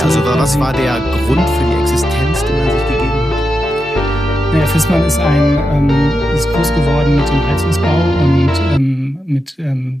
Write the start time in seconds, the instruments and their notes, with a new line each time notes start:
Already playing: fingered electric bass E2, grand piano A2 E3 C#4 G4 A4 B4, analog synth pad C#3 G3 A3, lead electric guitar G4
0.09 grand piano C#4 G4 B4
0.41 fingered electric bass A1, grand piano C#4 G4 A4
0.73 fingered electric bass B1, grand piano C#4 G4 B4, lead electric guitar E4
1.05 fingered electric bass C#2, grand piano C#4 G4 B4
1.37 fingered electric bass D2, grand piano A2 D4 F4 A4, analog synth pad D3 F4, lead electric guitar F4
1.69 grand piano D4 F4 A4
2.01 grand piano D4 F4 G4, lead electric guitar G4
2.34 fingered electric bass A1, grand piano D4 F4 C5, lead electric guitar A4
2.66 grand piano D4 F4 G4
2.99 fingered electric bass A1, grand piano D4 F4 A4
3.31 grand piano D4 F4 A4, lead electric guitar A4
3.62 grand piano D4 F4 G4
3.95 fingered electric bass G1, grand piano G2 D3 D4 G4 A#4, analog synth pad A#3 G4, lead electric guitar G4
4.28 grand piano D4 G4 A#4
4.59 grand piano D4 G4 A#4, lead electric guitar G4
4.92 fingered electric bass D2, grand piano D4 G4 A#4, lead electric guitar D5
5.24 grand piano D4 G4 C5
5.57 fingered electric bass G1, grand piano D4 G4 A4
5.89 fingered electric bass A1, grand piano D4 G4 A#4, lead electric guitar A#4
6.21 fingered electric bass A1, grand piano D4 G4 A#4
6.53 fingered electric bass A#1, grand piano A#2 F3 D4 F4 A#4, analog synth pad F3, lead electric guitar A#4
6.86 grand piano D4 F4 A#4
7.19 grand piano D4 F4 A4, lead electric guitar G4
7.51 fingered electric bass F2, grand piano D4 F4 A#4
7.83 grand piano D4 F4 A#4, lead electric guitar F4
8.15 fingered electric bass F2, grand piano D4 F4 A#4
8.47 grand piano D4 F4 A#4, lead electric guitar E4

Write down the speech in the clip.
Also was war der Grund für die Existenz, die man sich gegeben hat? Naja, Fissmann ist ein ähm, ist groß geworden mit dem Heizungsbau und ähm, mit ähm,